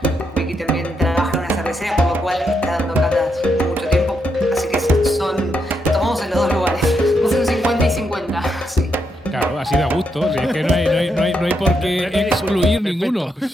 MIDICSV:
0, 0, Header, 1, 5, 480
1, 0, Start_track
1, 0, Tempo, 322754
1, 74, Time_signature, 12, 3, 24, 8
1, 19012, End_track
2, 0, Start_track
2, 0, Title_t, "Balafon"
2, 0, Program_c, 0, 12
2, 2837, Note_on_c, 0, 80, 77
2, 2947, Note_on_c, 0, 77, 99
2, 2949, Note_off_c, 0, 80, 0
2, 3550, Note_off_c, 0, 77, 0
2, 3568, Note_on_c, 0, 77, 66
2, 3675, Note_off_c, 0, 77, 0
2, 3678, Note_on_c, 0, 75, 85
2, 4383, Note_off_c, 0, 75, 0
2, 4401, Note_on_c, 0, 75, 98
2, 4509, Note_off_c, 0, 75, 0
2, 4637, Note_on_c, 0, 72, 98
2, 4987, Note_off_c, 0, 72, 0
2, 5005, Note_on_c, 0, 72, 61
2, 5113, Note_on_c, 0, 70, 85
2, 5115, Note_off_c, 0, 72, 0
2, 5734, Note_on_c, 0, 75, 59
2, 5753, Note_off_c, 0, 70, 0
2, 5840, Note_off_c, 0, 75, 0
2, 5842, Note_on_c, 0, 72, 91
2, 6444, Note_off_c, 0, 72, 0
2, 6462, Note_on_c, 0, 72, 62
2, 6564, Note_off_c, 0, 72, 0
2, 6571, Note_on_c, 0, 70, 80
2, 7158, Note_off_c, 0, 70, 0
2, 7176, Note_on_c, 0, 70, 67
2, 7281, Note_off_c, 0, 70, 0
2, 7298, Note_on_c, 0, 68, 87
2, 8431, Note_off_c, 0, 68, 0
2, 8740, Note_on_c, 0, 75, 93
2, 9402, Note_off_c, 0, 75, 0
2, 9451, Note_on_c, 0, 72, 77
2, 10165, Note_on_c, 0, 70, 82
2, 10189, Note_off_c, 0, 72, 0
2, 10411, Note_off_c, 0, 70, 0
2, 10413, Note_on_c, 0, 68, 82
2, 10655, Note_off_c, 0, 68, 0
2, 10655, Note_on_c, 0, 70, 76
2, 10760, Note_off_c, 0, 70, 0
2, 10884, Note_on_c, 0, 72, 83
2, 11355, Note_on_c, 0, 77, 89
2, 11377, Note_off_c, 0, 72, 0
2, 11465, Note_off_c, 0, 77, 0
2, 11607, Note_on_c, 0, 75, 76
2, 12107, Note_off_c, 0, 75, 0
2, 14365, Note_on_c, 0, 80, 66
2, 14467, Note_on_c, 0, 77, 96
2, 14474, Note_off_c, 0, 80, 0
2, 15190, Note_on_c, 0, 75, 88
2, 15214, Note_off_c, 0, 77, 0
2, 15878, Note_off_c, 0, 75, 0
2, 15895, Note_on_c, 0, 75, 97
2, 16144, Note_on_c, 0, 72, 97
2, 16154, Note_off_c, 0, 75, 0
2, 16608, Note_on_c, 0, 75, 96
2, 16644, Note_off_c, 0, 72, 0
2, 17329, Note_on_c, 0, 77, 95
2, 17363, Note_off_c, 0, 75, 0
2, 18051, Note_on_c, 0, 75, 87
2, 18083, Note_off_c, 0, 77, 0
2, 18752, Note_off_c, 0, 75, 0
2, 18770, Note_on_c, 0, 75, 90
2, 19012, Note_off_c, 0, 75, 0
2, 19012, End_track
3, 0, Start_track
3, 0, Title_t, "Bombo"
3, 62, Note_on_c, 9, 43, 90
3, 211, Note_off_c, 9, 43, 0
3, 309, Note_on_c, 9, 37, 73
3, 458, Note_off_c, 9, 37, 0
3, 1024, Note_on_c, 9, 37, 95
3, 1173, Note_off_c, 9, 37, 0
3, 1506, Note_on_c, 9, 43, 99
3, 1655, Note_off_c, 9, 43, 0
3, 1745, Note_on_c, 9, 37, 76
3, 1894, Note_off_c, 9, 37, 0
3, 2470, Note_on_c, 9, 37, 90
3, 2619, Note_off_c, 9, 37, 0
3, 2946, Note_on_c, 9, 43, 78
3, 3094, Note_off_c, 9, 43, 0
3, 3910, Note_on_c, 9, 37, 84
3, 4059, Note_off_c, 9, 37, 0
3, 4385, Note_on_c, 9, 43, 88
3, 4533, Note_off_c, 9, 43, 0
3, 5356, Note_on_c, 9, 37, 86
3, 5504, Note_off_c, 9, 37, 0
3, 5834, Note_on_c, 9, 43, 74
3, 5983, Note_off_c, 9, 43, 0
3, 6798, Note_on_c, 9, 37, 78
3, 6947, Note_off_c, 9, 37, 0
3, 7287, Note_on_c, 9, 43, 81
3, 7435, Note_off_c, 9, 43, 0
3, 8245, Note_on_c, 9, 37, 84
3, 8394, Note_off_c, 9, 37, 0
3, 8719, Note_on_c, 9, 43, 77
3, 8868, Note_off_c, 9, 43, 0
3, 9679, Note_on_c, 9, 37, 80
3, 9828, Note_off_c, 9, 37, 0
3, 10158, Note_on_c, 9, 43, 88
3, 10306, Note_off_c, 9, 43, 0
3, 11125, Note_on_c, 9, 37, 77
3, 11274, Note_off_c, 9, 37, 0
3, 11605, Note_on_c, 9, 43, 70
3, 11754, Note_off_c, 9, 43, 0
3, 11847, Note_on_c, 9, 37, 24
3, 11996, Note_off_c, 9, 37, 0
3, 12321, Note_on_c, 9, 37, 26
3, 12470, Note_off_c, 9, 37, 0
3, 12555, Note_on_c, 9, 37, 78
3, 12704, Note_off_c, 9, 37, 0
3, 13040, Note_on_c, 9, 43, 87
3, 13189, Note_off_c, 9, 43, 0
3, 13996, Note_on_c, 9, 37, 83
3, 14144, Note_off_c, 9, 37, 0
3, 14481, Note_on_c, 9, 43, 83
3, 14630, Note_off_c, 9, 43, 0
3, 15431, Note_on_c, 9, 37, 81
3, 15580, Note_off_c, 9, 37, 0
3, 15905, Note_on_c, 9, 43, 90
3, 16054, Note_off_c, 9, 43, 0
3, 16872, Note_on_c, 9, 37, 84
3, 17021, Note_off_c, 9, 37, 0
3, 17355, Note_on_c, 9, 43, 77
3, 17504, Note_off_c, 9, 43, 0
3, 18317, Note_on_c, 9, 37, 86
3, 18466, Note_off_c, 9, 37, 0
3, 18794, Note_on_c, 9, 43, 86
3, 18943, Note_off_c, 9, 43, 0
3, 19012, End_track
4, 0, Start_track
4, 0, Title_t, "Djembe"
4, 53, Note_on_c, 9, 62, 25
4, 53, Note_on_c, 9, 64, 77
4, 70, Note_on_c, 9, 63, 86
4, 202, Note_off_c, 9, 62, 0
4, 202, Note_off_c, 9, 64, 0
4, 219, Note_off_c, 9, 63, 0
4, 294, Note_on_c, 9, 62, 63
4, 294, Note_on_c, 9, 63, 58
4, 443, Note_off_c, 9, 62, 0
4, 443, Note_off_c, 9, 63, 0
4, 544, Note_on_c, 9, 63, 104
4, 693, Note_off_c, 9, 63, 0
4, 1015, Note_on_c, 9, 62, 72
4, 1028, Note_on_c, 9, 63, 110
4, 1164, Note_off_c, 9, 62, 0
4, 1177, Note_off_c, 9, 63, 0
4, 1499, Note_on_c, 9, 64, 82
4, 1515, Note_on_c, 9, 63, 96
4, 1648, Note_off_c, 9, 64, 0
4, 1663, Note_off_c, 9, 63, 0
4, 1737, Note_on_c, 9, 64, 40
4, 1752, Note_on_c, 9, 63, 112
4, 1886, Note_off_c, 9, 64, 0
4, 1900, Note_off_c, 9, 63, 0
4, 1971, Note_on_c, 9, 64, 47
4, 2120, Note_off_c, 9, 64, 0
4, 2219, Note_on_c, 9, 64, 52
4, 2229, Note_on_c, 9, 62, 101
4, 2368, Note_off_c, 9, 64, 0
4, 2378, Note_off_c, 9, 62, 0
4, 2460, Note_on_c, 9, 62, 60
4, 2609, Note_off_c, 9, 62, 0
4, 2705, Note_on_c, 9, 62, 61
4, 2854, Note_off_c, 9, 62, 0
4, 2940, Note_on_c, 9, 63, 72
4, 2940, Note_on_c, 9, 64, 69
4, 2948, Note_off_c, 9, 63, 0
4, 2948, Note_on_c, 9, 63, 83
4, 3089, Note_off_c, 9, 64, 0
4, 3097, Note_off_c, 9, 63, 0
4, 3188, Note_on_c, 9, 62, 49
4, 3195, Note_off_c, 9, 62, 0
4, 3195, Note_on_c, 9, 62, 74
4, 3344, Note_off_c, 9, 62, 0
4, 3670, Note_on_c, 9, 63, 59
4, 3818, Note_off_c, 9, 63, 0
4, 3904, Note_on_c, 9, 62, 75
4, 3918, Note_on_c, 9, 63, 76
4, 4053, Note_off_c, 9, 62, 0
4, 4066, Note_off_c, 9, 63, 0
4, 4156, Note_on_c, 9, 63, 90
4, 4305, Note_off_c, 9, 63, 0
4, 4393, Note_on_c, 9, 63, 76
4, 4393, Note_on_c, 9, 64, 79
4, 4401, Note_on_c, 9, 62, 76
4, 4542, Note_off_c, 9, 63, 0
4, 4542, Note_off_c, 9, 64, 0
4, 4549, Note_off_c, 9, 62, 0
4, 4636, Note_on_c, 9, 62, 55
4, 4784, Note_off_c, 9, 62, 0
4, 5110, Note_on_c, 9, 63, 60
4, 5122, Note_off_c, 9, 63, 0
4, 5122, Note_on_c, 9, 63, 73
4, 5270, Note_off_c, 9, 63, 0
4, 5348, Note_on_c, 9, 62, 80
4, 5358, Note_on_c, 9, 63, 103
4, 5496, Note_off_c, 9, 62, 0
4, 5507, Note_off_c, 9, 63, 0
4, 5599, Note_on_c, 9, 62, 78
4, 5748, Note_off_c, 9, 62, 0
4, 5834, Note_on_c, 9, 63, 73
4, 5834, Note_on_c, 9, 64, 72
4, 5982, Note_off_c, 9, 63, 0
4, 5982, Note_off_c, 9, 64, 0
4, 6074, Note_on_c, 9, 62, 58
4, 6223, Note_off_c, 9, 62, 0
4, 6327, Note_on_c, 9, 63, 76
4, 6475, Note_off_c, 9, 63, 0
4, 6560, Note_on_c, 9, 63, 56
4, 6708, Note_off_c, 9, 63, 0
4, 6801, Note_on_c, 9, 62, 72
4, 6950, Note_off_c, 9, 62, 0
4, 7047, Note_on_c, 9, 62, 94
4, 7196, Note_off_c, 9, 62, 0
4, 7283, Note_on_c, 9, 62, 75
4, 7283, Note_on_c, 9, 63, 81
4, 7283, Note_on_c, 9, 64, 78
4, 7432, Note_off_c, 9, 62, 0
4, 7432, Note_off_c, 9, 63, 0
4, 7432, Note_off_c, 9, 64, 0
4, 7523, Note_on_c, 9, 63, 78
4, 7528, Note_on_c, 9, 62, 55
4, 7672, Note_off_c, 9, 63, 0
4, 7677, Note_off_c, 9, 62, 0
4, 7999, Note_on_c, 9, 63, 52
4, 8010, Note_off_c, 9, 63, 0
4, 8010, Note_on_c, 9, 63, 75
4, 8159, Note_off_c, 9, 63, 0
4, 8239, Note_on_c, 9, 62, 77
4, 8249, Note_on_c, 9, 63, 69
4, 8388, Note_off_c, 9, 62, 0
4, 8397, Note_off_c, 9, 63, 0
4, 8487, Note_on_c, 9, 62, 98
4, 8636, Note_off_c, 9, 62, 0
4, 8710, Note_on_c, 9, 63, 69
4, 8710, Note_on_c, 9, 64, 65
4, 8725, Note_on_c, 9, 62, 73
4, 8859, Note_off_c, 9, 63, 0
4, 8859, Note_off_c, 9, 64, 0
4, 8874, Note_off_c, 9, 62, 0
4, 8951, Note_on_c, 9, 62, 54
4, 8966, Note_on_c, 9, 63, 78
4, 9100, Note_off_c, 9, 62, 0
4, 9115, Note_off_c, 9, 63, 0
4, 9427, Note_on_c, 9, 63, 55
4, 9453, Note_off_c, 9, 63, 0
4, 9453, Note_on_c, 9, 63, 72
4, 9602, Note_off_c, 9, 63, 0
4, 9664, Note_on_c, 9, 62, 71
4, 9688, Note_on_c, 9, 63, 88
4, 9813, Note_off_c, 9, 62, 0
4, 9837, Note_off_c, 9, 63, 0
4, 9919, Note_on_c, 9, 62, 95
4, 10068, Note_off_c, 9, 62, 0
4, 10148, Note_on_c, 9, 63, 73
4, 10148, Note_on_c, 9, 64, 70
4, 10164, Note_on_c, 9, 62, 75
4, 10297, Note_off_c, 9, 63, 0
4, 10297, Note_off_c, 9, 64, 0
4, 10313, Note_off_c, 9, 62, 0
4, 10388, Note_on_c, 9, 62, 49
4, 10403, Note_on_c, 9, 63, 80
4, 10537, Note_off_c, 9, 62, 0
4, 10551, Note_off_c, 9, 63, 0
4, 10869, Note_on_c, 9, 63, 60
4, 10885, Note_off_c, 9, 63, 0
4, 10885, Note_on_c, 9, 63, 76
4, 11034, Note_off_c, 9, 63, 0
4, 11116, Note_on_c, 9, 62, 70
4, 11122, Note_on_c, 9, 63, 71
4, 11265, Note_off_c, 9, 62, 0
4, 11271, Note_off_c, 9, 63, 0
4, 11371, Note_on_c, 9, 62, 102
4, 11520, Note_off_c, 9, 62, 0
4, 11600, Note_on_c, 9, 62, 23
4, 11600, Note_on_c, 9, 63, 74
4, 11600, Note_on_c, 9, 64, 77
4, 11611, Note_off_c, 9, 62, 0
4, 11611, Note_on_c, 9, 62, 68
4, 11748, Note_off_c, 9, 63, 0
4, 11748, Note_off_c, 9, 64, 0
4, 11760, Note_off_c, 9, 62, 0
4, 11845, Note_on_c, 9, 62, 57
4, 11861, Note_on_c, 9, 63, 69
4, 11994, Note_off_c, 9, 62, 0
4, 12010, Note_off_c, 9, 63, 0
4, 12089, Note_on_c, 9, 62, 23
4, 12237, Note_off_c, 9, 62, 0
4, 12318, Note_on_c, 9, 63, 58
4, 12331, Note_off_c, 9, 63, 0
4, 12331, Note_on_c, 9, 63, 75
4, 12480, Note_off_c, 9, 63, 0
4, 12566, Note_on_c, 9, 62, 71
4, 12583, Note_on_c, 9, 63, 75
4, 12714, Note_off_c, 9, 62, 0
4, 12732, Note_off_c, 9, 63, 0
4, 12805, Note_on_c, 9, 62, 24
4, 12954, Note_off_c, 9, 62, 0
4, 13041, Note_on_c, 9, 63, 76
4, 13041, Note_on_c, 9, 64, 78
4, 13190, Note_off_c, 9, 63, 0
4, 13190, Note_off_c, 9, 64, 0
4, 13284, Note_on_c, 9, 62, 53
4, 13294, Note_off_c, 9, 62, 0
4, 13294, Note_on_c, 9, 62, 102
4, 13443, Note_off_c, 9, 62, 0
4, 13762, Note_on_c, 9, 63, 56
4, 13910, Note_off_c, 9, 63, 0
4, 14005, Note_on_c, 9, 62, 73
4, 14013, Note_off_c, 9, 62, 0
4, 14013, Note_on_c, 9, 62, 92
4, 14162, Note_off_c, 9, 62, 0
4, 14485, Note_on_c, 9, 63, 72
4, 14485, Note_on_c, 9, 64, 68
4, 14633, Note_off_c, 9, 63, 0
4, 14633, Note_off_c, 9, 64, 0
4, 14727, Note_on_c, 9, 62, 57
4, 14729, Note_off_c, 9, 62, 0
4, 14729, Note_on_c, 9, 62, 89
4, 14878, Note_off_c, 9, 62, 0
4, 15200, Note_on_c, 9, 63, 55
4, 15349, Note_off_c, 9, 63, 0
4, 15437, Note_on_c, 9, 62, 74
4, 15586, Note_off_c, 9, 62, 0
4, 15909, Note_on_c, 9, 63, 73
4, 15909, Note_on_c, 9, 64, 77
4, 16058, Note_off_c, 9, 63, 0
4, 16058, Note_off_c, 9, 64, 0
4, 16152, Note_on_c, 9, 62, 52
4, 16301, Note_off_c, 9, 62, 0
4, 16625, Note_on_c, 9, 63, 55
4, 16774, Note_off_c, 9, 63, 0
4, 16868, Note_on_c, 9, 62, 82
4, 17017, Note_off_c, 9, 62, 0
4, 17113, Note_on_c, 9, 62, 98
4, 17262, Note_off_c, 9, 62, 0
4, 17351, Note_on_c, 9, 62, 70
4, 17352, Note_on_c, 9, 63, 73
4, 17352, Note_on_c, 9, 64, 71
4, 17500, Note_off_c, 9, 62, 0
4, 17500, Note_off_c, 9, 63, 0
4, 17500, Note_off_c, 9, 64, 0
4, 17588, Note_on_c, 9, 62, 55
4, 17737, Note_off_c, 9, 62, 0
4, 18069, Note_on_c, 9, 63, 64
4, 18218, Note_off_c, 9, 63, 0
4, 18307, Note_on_c, 9, 62, 78
4, 18317, Note_off_c, 9, 62, 0
4, 18317, Note_on_c, 9, 62, 107
4, 18465, Note_off_c, 9, 62, 0
4, 18551, Note_on_c, 9, 62, 76
4, 18700, Note_off_c, 9, 62, 0
4, 18788, Note_on_c, 9, 63, 77
4, 18788, Note_on_c, 9, 64, 80
4, 18937, Note_off_c, 9, 63, 0
4, 18937, Note_off_c, 9, 64, 0
4, 19012, End_track
5, 0, Start_track
5, 0, Title_t, "Drums"
5, 68, Note_on_c, 9, 56, 65
5, 71, Note_on_c, 9, 64, 70
5, 217, Note_off_c, 9, 56, 0
5, 220, Note_off_c, 9, 64, 0
5, 311, Note_on_c, 9, 63, 23
5, 459, Note_off_c, 9, 63, 0
5, 541, Note_on_c, 9, 56, 52
5, 553, Note_on_c, 9, 63, 26
5, 690, Note_off_c, 9, 56, 0
5, 702, Note_off_c, 9, 63, 0
5, 792, Note_on_c, 9, 63, 55
5, 941, Note_off_c, 9, 63, 0
5, 1023, Note_on_c, 9, 63, 25
5, 1023, Note_on_c, 9, 64, 77
5, 1025, Note_on_c, 9, 56, 55
5, 1171, Note_off_c, 9, 63, 0
5, 1171, Note_off_c, 9, 64, 0
5, 1174, Note_off_c, 9, 56, 0
5, 1261, Note_on_c, 9, 56, 50
5, 1410, Note_off_c, 9, 56, 0
5, 1742, Note_on_c, 9, 56, 51
5, 1746, Note_on_c, 9, 63, 22
5, 1891, Note_off_c, 9, 56, 0
5, 1895, Note_off_c, 9, 63, 0
5, 1986, Note_on_c, 9, 64, 74
5, 2135, Note_off_c, 9, 64, 0
5, 2229, Note_on_c, 9, 63, 60
5, 2231, Note_on_c, 9, 56, 48
5, 2378, Note_off_c, 9, 63, 0
5, 2380, Note_off_c, 9, 56, 0
5, 2474, Note_on_c, 9, 56, 45
5, 2622, Note_off_c, 9, 56, 0
5, 2714, Note_on_c, 9, 63, 26
5, 2863, Note_off_c, 9, 63, 0
5, 2949, Note_on_c, 9, 64, 65
5, 2955, Note_on_c, 9, 56, 65
5, 3098, Note_off_c, 9, 64, 0
5, 3103, Note_off_c, 9, 56, 0
5, 3438, Note_on_c, 9, 56, 51
5, 3587, Note_off_c, 9, 56, 0
5, 3671, Note_on_c, 9, 63, 57
5, 3820, Note_off_c, 9, 63, 0
5, 3914, Note_on_c, 9, 56, 55
5, 4063, Note_off_c, 9, 56, 0
5, 4156, Note_on_c, 9, 56, 50
5, 4304, Note_off_c, 9, 56, 0
5, 4400, Note_on_c, 9, 64, 67
5, 4549, Note_off_c, 9, 64, 0
5, 4632, Note_on_c, 9, 56, 52
5, 4780, Note_off_c, 9, 56, 0
5, 5112, Note_on_c, 9, 56, 47
5, 5116, Note_on_c, 9, 63, 56
5, 5261, Note_off_c, 9, 56, 0
5, 5265, Note_off_c, 9, 63, 0
5, 5359, Note_on_c, 9, 56, 47
5, 5367, Note_on_c, 9, 63, 22
5, 5507, Note_off_c, 9, 56, 0
5, 5516, Note_off_c, 9, 63, 0
5, 5609, Note_on_c, 9, 63, 24
5, 5758, Note_off_c, 9, 63, 0
5, 5832, Note_on_c, 9, 56, 59
5, 5838, Note_on_c, 9, 64, 67
5, 5980, Note_off_c, 9, 56, 0
5, 5987, Note_off_c, 9, 64, 0
5, 6315, Note_on_c, 9, 56, 48
5, 6463, Note_off_c, 9, 56, 0
5, 6552, Note_on_c, 9, 63, 52
5, 6700, Note_off_c, 9, 63, 0
5, 6798, Note_on_c, 9, 56, 47
5, 6946, Note_off_c, 9, 56, 0
5, 7043, Note_on_c, 9, 56, 50
5, 7192, Note_off_c, 9, 56, 0
5, 7279, Note_on_c, 9, 64, 70
5, 7428, Note_off_c, 9, 64, 0
5, 7521, Note_on_c, 9, 56, 48
5, 7670, Note_off_c, 9, 56, 0
5, 7997, Note_on_c, 9, 63, 60
5, 8001, Note_on_c, 9, 56, 54
5, 8146, Note_off_c, 9, 63, 0
5, 8150, Note_off_c, 9, 56, 0
5, 8239, Note_on_c, 9, 63, 23
5, 8243, Note_on_c, 9, 56, 48
5, 8388, Note_off_c, 9, 63, 0
5, 8391, Note_off_c, 9, 56, 0
5, 8479, Note_on_c, 9, 63, 24
5, 8627, Note_off_c, 9, 63, 0
5, 8706, Note_on_c, 9, 64, 71
5, 8720, Note_on_c, 9, 56, 64
5, 8855, Note_off_c, 9, 64, 0
5, 8869, Note_off_c, 9, 56, 0
5, 9196, Note_on_c, 9, 56, 51
5, 9345, Note_off_c, 9, 56, 0
5, 9431, Note_on_c, 9, 63, 55
5, 9580, Note_off_c, 9, 63, 0
5, 9674, Note_on_c, 9, 56, 49
5, 9823, Note_off_c, 9, 56, 0
5, 9917, Note_on_c, 9, 56, 48
5, 10066, Note_off_c, 9, 56, 0
5, 10150, Note_on_c, 9, 64, 70
5, 10299, Note_off_c, 9, 64, 0
5, 10394, Note_on_c, 9, 56, 54
5, 10543, Note_off_c, 9, 56, 0
5, 10871, Note_on_c, 9, 63, 55
5, 10877, Note_on_c, 9, 56, 52
5, 11020, Note_off_c, 9, 63, 0
5, 11026, Note_off_c, 9, 56, 0
5, 11120, Note_on_c, 9, 63, 23
5, 11121, Note_on_c, 9, 56, 47
5, 11269, Note_off_c, 9, 56, 0
5, 11269, Note_off_c, 9, 63, 0
5, 11364, Note_on_c, 9, 63, 24
5, 11512, Note_off_c, 9, 63, 0
5, 11593, Note_on_c, 9, 64, 68
5, 11608, Note_on_c, 9, 56, 61
5, 11742, Note_off_c, 9, 64, 0
5, 11757, Note_off_c, 9, 56, 0
5, 12086, Note_on_c, 9, 56, 53
5, 12235, Note_off_c, 9, 56, 0
5, 12324, Note_on_c, 9, 63, 54
5, 12473, Note_off_c, 9, 63, 0
5, 12567, Note_on_c, 9, 56, 49
5, 12715, Note_off_c, 9, 56, 0
5, 12807, Note_on_c, 9, 56, 47
5, 12956, Note_off_c, 9, 56, 0
5, 13051, Note_on_c, 9, 63, 21
5, 13051, Note_on_c, 9, 64, 65
5, 13200, Note_off_c, 9, 63, 0
5, 13200, Note_off_c, 9, 64, 0
5, 13284, Note_on_c, 9, 56, 49
5, 13287, Note_on_c, 9, 63, 23
5, 13433, Note_off_c, 9, 56, 0
5, 13436, Note_off_c, 9, 63, 0
5, 13530, Note_on_c, 9, 63, 20
5, 13679, Note_off_c, 9, 63, 0
5, 13766, Note_on_c, 9, 56, 45
5, 13769, Note_on_c, 9, 63, 56
5, 13915, Note_off_c, 9, 56, 0
5, 13918, Note_off_c, 9, 63, 0
5, 14003, Note_on_c, 9, 56, 42
5, 14152, Note_off_c, 9, 56, 0
5, 14477, Note_on_c, 9, 64, 61
5, 14483, Note_on_c, 9, 56, 49
5, 14625, Note_off_c, 9, 64, 0
5, 14631, Note_off_c, 9, 56, 0
5, 14961, Note_on_c, 9, 56, 41
5, 15110, Note_off_c, 9, 56, 0
5, 15188, Note_on_c, 9, 63, 52
5, 15336, Note_off_c, 9, 63, 0
5, 15434, Note_on_c, 9, 56, 43
5, 15583, Note_off_c, 9, 56, 0
5, 15672, Note_on_c, 9, 56, 45
5, 15820, Note_off_c, 9, 56, 0
5, 15901, Note_on_c, 9, 64, 71
5, 16050, Note_off_c, 9, 64, 0
5, 16147, Note_on_c, 9, 56, 49
5, 16296, Note_off_c, 9, 56, 0
5, 16628, Note_on_c, 9, 56, 46
5, 16632, Note_on_c, 9, 63, 61
5, 16776, Note_off_c, 9, 56, 0
5, 16781, Note_off_c, 9, 63, 0
5, 16868, Note_on_c, 9, 56, 45
5, 16879, Note_on_c, 9, 63, 25
5, 17017, Note_off_c, 9, 56, 0
5, 17027, Note_off_c, 9, 63, 0
5, 17121, Note_on_c, 9, 63, 26
5, 17270, Note_off_c, 9, 63, 0
5, 17345, Note_on_c, 9, 56, 64
5, 17349, Note_on_c, 9, 64, 70
5, 17494, Note_off_c, 9, 56, 0
5, 17498, Note_off_c, 9, 64, 0
5, 17829, Note_on_c, 9, 56, 51
5, 17978, Note_off_c, 9, 56, 0
5, 18071, Note_on_c, 9, 63, 55
5, 18220, Note_off_c, 9, 63, 0
5, 18315, Note_on_c, 9, 56, 47
5, 18463, Note_off_c, 9, 56, 0
5, 18555, Note_on_c, 9, 56, 47
5, 18704, Note_off_c, 9, 56, 0
5, 18786, Note_on_c, 9, 64, 72
5, 18934, Note_off_c, 9, 64, 0
5, 19012, End_track
0, 0, End_of_file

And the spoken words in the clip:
Vicky también trabaja en una cervecería, por lo cual está dando catas mucho tiempo, así que son, tomamos en los dos lugares. Es un 50 y 50. Sí. Claro, así da gusto. Si es que no hay, no hay, no hay, no hay por qué excluir ninguno.